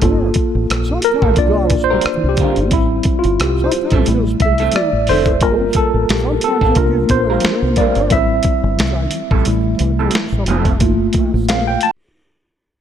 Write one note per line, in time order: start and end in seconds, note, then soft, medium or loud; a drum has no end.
0.02 0.30 G1 loud
0.02 1.33 A#3 soft
0.02 1.34 F4 medium
0.02 1.33 A4 medium
0.02 kick medium
0.02 closed hi-hat medium
0.34 kick medium
0.34 closed hi-hat medium
0.55 0.67 A1 medium
0.70 0.97 A#1 medium
0.70 cross-stick loud
0.70 closed hi-hat medium
1.02 1.19 A#4 loud
1.02 closed hi-hat medium
1.22 1.35 A1 medium
1.22 1.36 F3 medium
1.22 1.36 A#3 medium
1.22 1.36 D4 medium
1.22 1.36 A4 medium
1.22 kick medium
1.36 1.71 C2 medium
1.36 2.68 A#3 soft
1.36 2.68 D4 soft
1.36 2.68 F4 medium
1.36 1.84 D5 medium
1.36 kick medium
1.36 closed hi-hat medium
1.70 1.98 A#1 medium
1.70 kick medium
1.70 closed hi-hat medium
1.84 2.29 C5 loud
1.90 2.04 G3 medium
1.90 2.04 C4 medium
1.90 2.03 F4 medium
1.90 2.03 A#4 medium
2.01 muted fingered electric bass stroke medium
2.01 closed hi-hat medium
2.06 cross-stick loud
2.24 2.36 C2 medium
2.29 2.74 G4 medium
2.37 2.55 G3 medium
2.37 2.55 C4 medium
2.37 2.55 F4 medium
2.37 kick medium
2.37 closed hi-hat medium
2.42 2.56 A#4 medium
2.56 2.72 G1 medium
2.56 closed hi-hat soft
2.71 2.99 A1 loud
2.71 3.69 G3 medium
2.71 3.69 C4 soft
2.71 3.19 E4 medium
2.71 kick loud
2.71 closed hi-hat medium
3.03 kick medium
3.03 closed hi-hat medium
3.19 3.41 F4 medium
3.24 3.37 G1 medium
3.24 closed hi-hat soft
3.40 3.67 C2 medium
3.40 3.64 G4 medium
3.40 cross-stick loud
3.40 closed hi-hat medium
3.64 3.94 C5 medium
3.72 closed hi-hat medium
3.90 4.04 A1 medium
3.90 4.06 C4 medium
3.90 4.06 E4 medium
3.90 4.05 A4 medium
3.90 kick loud
3.90 closed hi-hat soft
3.95 4.06 G3 medium
4.06 4.34 A1 medium
4.06 5.04 G3 medium
4.06 5.04 A3 soft
4.06 5.05 E4 medium
4.06 closed hi-hat medium
4.40 4.68 C2 medium
4.40 4.73 E5 medium
4.40 kick medium
4.40 closed hi-hat medium
4.58 4.73 A3 medium
4.58 4.73 C4 medium
4.58 4.73 E4 medium
4.58 4.73 A4 medium
4.58 closed hi-hat soft
4.72 muted clean electric guitar stroke soft
4.72 closed hi-hat medium
4.76 5.10 D5 medium
4.76 cross-stick loud
4.93 5.10 A1 medium
5.07 5.42 F1 medium
5.07 5.28 A3 medium
5.07 5.29 C4 medium
5.07 5.29 E4 medium
5.07 5.43 C5 medium
5.07 open hi-hat soft
5.11 5.29 A4 medium
5.26 kick medium
5.26 closed hi-hat soft
5.41 5.69 G1 loud
5.41 6.72 G3 soft
5.41 6.73 A#3 soft
5.41 6.73 F4 medium
5.41 5.77 A#4 medium
5.41 kick medium
5.41 closed hi-hat medium
5.73 6.10 A4 medium
5.73 kick medium
5.73 closed hi-hat medium
5.94 6.06 A1 medium
6.09 6.37 A#1 medium
6.09 6.41 G4 medium
6.09 snare loud
6.09 closed hi-hat medium
6.41 6.78 A4 medium
6.41 closed hi-hat medium
6.61 6.74 A1 medium
6.61 6.76 F3 medium
6.61 6.75 A#3 medium
6.61 6.75 D4 medium
6.61 6.75 A4 medium
6.61 kick loud
6.75 7.04 C2 loud
6.75 7.73 A#3 medium
6.75 7.74 D4 soft
6.75 7.74 F4 medium
6.75 7.11 A#4 medium
6.75 kick loud
6.75 closed hi-hat medium
7.09 7.38 A#1 medium
7.09 7.80 C5 medium
7.09 kick medium
7.09 closed hi-hat medium
7.30 7.43 G3 soft
7.30 7.43 C4 soft
7.30 7.43 F4 medium
7.30 7.42 A#4 medium
7.40 muted fingered electric bass stroke soft
7.40 closed hi-hat medium
7.45 muted clean electric guitar stroke soft
7.45 snare loud
7.62 7.75 C2 medium
7.76 7.98 G3 medium
7.76 7.98 C4 medium
7.76 7.99 F4 medium
7.76 8.12 D5 medium
7.76 kick medium
7.76 closed hi-hat medium
7.80 7.99 A#4 medium
7.95 8.11 G1 medium
7.95 closed hi-hat soft
8.10 8.39 A1 medium
8.10 9.42 G3 medium
8.10 9.42 C4 medium
8.10 9.43 E4 medium
8.10 9.76 E5 medium
8.10 kick loud
8.10 closed hi-hat medium
8.43 kick medium
8.43 closed hi-hat medium
8.64 8.76 G1 medium
8.79 9.06 C2 medium
8.79 snare loud
8.79 closed hi-hat medium
9.11 closed hi-hat medium
9.31 9.44 A1 medium
9.31 9.45 G3 medium
9.31 9.45 C4 medium
9.31 9.45 E4 medium
9.31 9.44 A4 medium
9.31 kick loud
9.45 9.74 A1 medium
9.45 10.77 G3 soft
9.45 10.77 A3 soft
9.45 10.77 E4 medium
9.45 closed hi-hat medium
9.79 10.08 C2 medium
9.79 closed hi-hat medium
9.99 10.13 F3 soft
9.99 10.12 C4 soft
9.99 10.12 E4 medium
9.99 10.12 A4 medium
10.11 closed hi-hat medium
10.15 muted clean electric guitar stroke soft
10.15 snare loud
10.32 10.45 A1 medium
10.46 10.81 F1 loud
10.46 10.69 F3 medium
10.46 10.69 C4 medium
10.46 10.69 E4 medium
10.46 10.70 A4 medium
10.46 closed hi-hat medium
10.65 kick medium
10.65 closed hi-hat soft
10.80 11.09 G1 medium
10.80 11.78 A3 medium
10.80 11.78 A#3 soft
10.80 11.79 F4 medium
10.80 kick loud
10.80 closed hi-hat medium
11.13 kick medium
11.13 closed hi-hat medium
11.34 11.49 A1 medium
11.49 11.76 A#1 medium
11.49 11.67 F5 medium
11.49 snare loud
11.49 closed hi-hat medium
11.67 11.83 G5 medium
11.81 11.91 A5 loud
11.81 closed hi-hat medium